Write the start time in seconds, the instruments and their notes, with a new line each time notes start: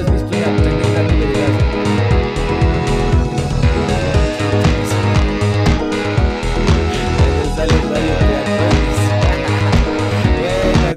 Already playing: string machine D#6
0.07 analog synth bass G#1, grand piano G#2 G#3 B3 D#4 G#4, string machine B4 D#5 G#5, kick, closed hi-hat, mid tom
0.20 closed hi-hat
0.33 analog synth bass G#2, lead electric guitar G#4 B4, open hi-hat, mid tom
0.45 analog synth bass G#2, grand piano G#2 G#3 B3 D#4 G#4, closed hi-hat
0.58 analog synth bass G#1, kick, closed hi-hat, mid tom
0.71 closed hi-hat, high tom
0.83 analog synth bass G#2, grand piano G#2 G#3 B3 D#4 G#4, open hi-hat, mid tom
0.96 analog synth bass G#2, closed hi-hat
1.09 analog synth bass G#1, lead electric guitar D#4 G#4, kick, closed hi-hat, mid tom
1.22 closed hi-hat, high tom
1.34 analog synth bass G#2, grand piano G#2 G#3 B3 D#4 G#4, lead electric guitar G#4 B4, open hi-hat, mid tom
1.47 analog synth bass G#2, closed hi-hat
1.60 analog synth bass G#1, kick, closed hi-hat, mid tom
1.73 grand piano G#2 G#3 B3 D#4 G#4, closed hi-hat
1.85 analog synth bass G#2, lead electric guitar F#4 A#4, open hi-hat, mid tom
1.98 analog synth bass G#2, closed hi-hat
2.11 analog synth bass E2, grand piano G#3 B3 E4 F#4, lead electric guitar E4 G#4, string machine F#5 E6, kick, closed hi-hat, mid tom
2.23 closed hi-hat, mid tom
2.36 analog synth bass E1, open hi-hat, mid tom
2.49 analog synth bass E1, grand piano G#3 B3 E4 F#4, closed hi-hat, mid tom
2.61 analog synth bass E2, kick, closed hi-hat, mid tom
2.74 closed hi-hat, mid tom, high tom
2.87 analog synth bass E1, grand piano G#3 B3 E4 F#4, open hi-hat, mid tom
3.00 analog synth bass E1, closed hi-hat, mid tom
3.12 analog synth bass E2, kick, closed hi-hat, mid tom
3.19 mid tom
3.25 closed hi-hat, mid tom, high tom
3.31 mid tom
3.38 analog synth bass E1, open hi-hat, mid tom, high tom
3.44 mid tom
3.50 analog synth bass E1, closed hi-hat, mid tom, high tom
3.57 mid tom
3.63 analog synth bass E2, lead electric guitar G#4 B4, kick, closed hi-hat, mid tom
3.70 mid tom
3.76 grand piano G#3 B3 E4 G#4, closed hi-hat, mid tom
3.82 mid tom
3.88 analog synth bass E1, lead electric guitar A#4 C#5, open hi-hat, mid tom
3.95 mid tom
4.01 analog synth bass E1, closed hi-hat, mid tom
4.08 mid tom
4.14 analog synth bass G#1, grand piano G#2 G#3 B3 D#4 G#4, string machine B4 D#5 G#5 D#6, lead electric guitar B4 D#5, kick, closed hi-hat, crash
4.27 closed hi-hat
4.39 analog synth bass G#2, lead electric guitar B4 D#5, open hi-hat
4.52 grand piano G#2 G#3 B3 D#4 G#4, analog synth bass G#2, closed hi-hat
4.64 analog synth bass G#1, lead electric guitar G#4 B4, kick, snare, clap, closed hi-hat
4.78 closed hi-hat, high tom
4.90 analog synth bass G#2, grand piano G#2 G#3 B3 D#4 G#4, lead electric guitar F#4 A#4, open hi-hat
5.03 analog synth bass G#2, closed hi-hat
5.16 analog synth bass G#1, lead electric guitar D#4 G#4, kick, clap, closed hi-hat
5.29 closed hi-hat
5.41 analog synth bass G#2, open hi-hat
5.54 analog synth bass G#2, closed hi-hat
5.66 analog synth bass G#1, lead electric guitar D#4 G#4, kick, snare, clap, closed hi-hat
5.79 grand piano G#2 G#3 B3 D#4 A#4, closed hi-hat
5.92 analog synth bass G#2, lead electric guitar G#4 B4, open hi-hat
6.05 analog synth bass G#2, closed hi-hat
6.17 analog synth bass E2, grand piano G#3 B3 E4 F#4, string machine F#5 E6, kick, closed hi-hat
6.30 closed hi-hat
6.43 analog synth bass E1, open hi-hat
6.56 analog synth bass E1, grand piano G#3 B3 E4 F#4, closed hi-hat
6.68 analog synth bass E2, kick, snare, clap, closed hi-hat
6.81 closed hi-hat
6.94 analog synth bass E1, grand piano G#3 B3 E4 F#4, open hi-hat
7.06 analog synth bass E1, closed hi-hat, high tom
7.19 analog synth bass E2, kick, clap, closed hi-hat
7.32 closed hi-hat
7.44 analog synth bass E1, open hi-hat
7.57 analog synth bass E1, closed hi-hat
7.70 analog synth bass E2, lead electric guitar G#4 B4, kick, snare, clap, closed hi-hat
7.82 grand piano G#3 B3 E4 G#4, closed hi-hat
7.95 analog synth bass E1, lead electric guitar A#4 C#5, open hi-hat
8.08 analog synth bass E1, closed hi-hat
8.21 analog synth bass G#1, grand piano G#2 G#3 B3 D#4 G#4, string machine B4 D#5 D#6, lead electric guitar B4 D#5, kick, closed hi-hat
8.33 closed hi-hat
8.46 analog synth bass G#2, lead electric guitar B4 D#5, open hi-hat
8.59 grand piano G#2 G#3 B3 D#4 G#4, analog synth bass G#2, closed hi-hat
8.71 analog synth bass G#1, lead electric guitar G#4 B4, kick, snare, clap, closed hi-hat
8.84 closed hi-hat, high tom
8.97 grand piano G#2 G#3 B3 D#4 G#4, analog synth bass G#2, lead electric guitar B4 D#5, open hi-hat
9.10 analog synth bass G#2, closed hi-hat
9.22 analog synth bass G#1, lead electric guitar G#4 C#5, kick, clap, closed hi-hat
9.35 closed hi-hat
9.48 analog synth bass G#2, lead electric guitar G#4 B4, open hi-hat
9.61 analog synth bass G#2, closed hi-hat
9.73 analog synth bass G#1, kick, snare, clap, closed hi-hat
9.86 grand piano G#2 G#3 B3 D#4 A#4, closed hi-hat
9.99 analog synth bass G#2, open hi-hat
10.11 analog synth bass G#2, closed hi-hat
10.24 analog synth bass D#2, grand piano D#3 A#3 C#4 D#4 F#4, lead electric guitar F#4 A#4, string machine A#4 D#5 F#5 C#6, kick, closed hi-hat
10.37 closed hi-hat, high tom
10.50 analog synth bass D#1, open hi-hat
10.62 analog synth bass D#1, grand piano D#3 A#3 C#4 D#4 F#4, closed hi-hat
10.75 analog synth bass D#2, lead electric guitar F#4 A#4, kick, snare, clap, closed hi-hat
10.88 closed hi-hat, high tom